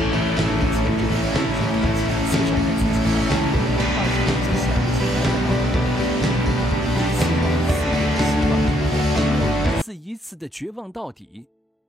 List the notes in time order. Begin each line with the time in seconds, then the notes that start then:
Already playing: A1 A2 E3 A3 C#4 E4 A4 C#5
0.02 tambourine
0.12 A1 E3 A3 C#4 E4 A4, open hi-hat, tambourine
0.26 tambourine
0.36 A1 A2 E3 A3 C#4 E4 A4, snare, open hi-hat, tambourine
0.49 tambourine
0.61 A1 C#4 E4 A4, kick, open hi-hat, tambourine
0.73 A3 C#4 E4, tambourine
0.86 A1, kick, open hi-hat, tambourine
0.98 A3 C#4 E4, tambourine
1.09 A1 E3 A3 C#4 E4 A4, open hi-hat, tambourine
1.24 tambourine
1.33 A1 A2 E3 A3 C#4 E4 A4 C#5, snare, open hi-hat, tambourine
1.37 A4
1.57 A1 E3 A3 C#4 E4 A4 C#5, open hi-hat, tambourine
1.70 A3 C#4 E4
1.82 A1 A2 E3 A3 C#4 E4 A4 C#5, kick, open hi-hat
1.86 A4, tambourine
1.97 snare, tambourine
2.05 E3 A3 C#4 E4 A4, open hi-hat
2.11 C#4
2.23 tambourine
2.30 A1 A2 E3 A3 C#4 E4, snare, open hi-hat, tambourine
2.36 A4
2.46 tambourine
2.56 A1 C#4 E4 A4, kick, open hi-hat, tambourine
2.68 A3 C#4 E4
2.81 A1, kick, open hi-hat, tambourine
2.93 A3 C#4 E4, tambourine
3.03 A1 E3 A3 C#4 E4 A4 A5, open hi-hat, tambourine
3.19 tambourine
3.28 C#2 A2 E3 A3 C#4 E4 A4 C#5 G5, snare, open hi-hat, tambourine
3.33 A4
3.44 tambourine
3.52 B1 G3 A3 D4 G4 A4 B4, kick, open hi-hat, tambourine
3.56 B3
3.65 A3 D4 G4
3.69 tambourine
3.78 B1 B2 G3 A3 B3 D4 G4 B4, crash, tambourine
3.92 tambourine
4.01 B1 G3 A3 D4 G4 B4, open hi-hat, tambourine
4.18 tambourine
4.26 B1 B2 G3 A3 B3 D4 G4, snare, open hi-hat, tambourine
4.30 B4
4.42 tambourine
4.52 B1 D4 G4 B4, kick, open hi-hat, tambourine
4.62 A3 D4 G4
4.76 B1, kick, open hi-hat, tambourine
4.87 A3 D4 G4
4.92 tambourine
4.99 B1 G3 A3 D4 G4 B4, open hi-hat
5.04 tambourine
5.17 tambourine
5.24 B1 B2 G3 A3 B3 D4 G4 A4 B4, snare, open hi-hat
5.28 B4, tambourine
5.49 B1 G3 A3 D4 G4 A4 D5, open hi-hat, tambourine
5.61 A3 D4 G4
5.73 B1 B2 G3 A3 B3 D4 G4 A4 B4, kick, open hi-hat, tambourine
5.88 tambourine
5.97 G3 A3 D4 G4 B4, open hi-hat, tambourine
6.09 tambourine
6.21 B1 B2 G3 A3 B3 D4 G4 B4, snare, open hi-hat, tambourine
6.34 tambourine
6.46 B1 D4 G4 B4 B5, kick, open hi-hat, tambourine
6.57 A3 D4 G4, tambourine
6.70 B1 A5, kick, open hi-hat, tambourine
6.82 A3 D4 G4, tambourine
6.94 B1 G3 A3 D4 G4 B4 G5, snare, open hi-hat, tambourine
7.07 tambourine
7.17 E2 B2 G3 A3 B3 D4 G4 A4 B4 F#5, tambourine
7.22 B4, snare
7.42 G3 A3 D4 G4 A4 B4 E5, tambourine
7.46 open hi-hat
7.56 A3 D4 G4
7.66 D2 D3 A3 D4 F#4 A4 D5, kick, crash, tambourine
7.71 F#4
7.81 snare, tambourine
7.92 D2 D3 A3 D4 F#4 A4, open hi-hat, tambourine
8.05 tambourine
8.16 D2 D3 A3 D4 F#4, snare, open hi-hat, tambourine
8.20 A4
8.30 tambourine
8.41 D2 D4 F#4 A4, kick, open hi-hat, tambourine
8.54 A3 D4 F#4, tambourine
8.66 D2, kick, open hi-hat, tambourine
8.79 A3 D4 F#4, tambourine
8.90 D2 D3 A3 D4 F#4 A4, open hi-hat, tambourine
9.03 tambourine
9.14 D2 D3 A3 D4 F#4 A4 E5, snare, open hi-hat, tambourine
9.39 G1 D3 A3 D4 F#4 A4 D5, open hi-hat, tambourine
9.52 A3 D4 F#4
9.63 A1 A2 E3 A3 B3 C#4 E4 A4 B4 C#5, kick, snare, tambourine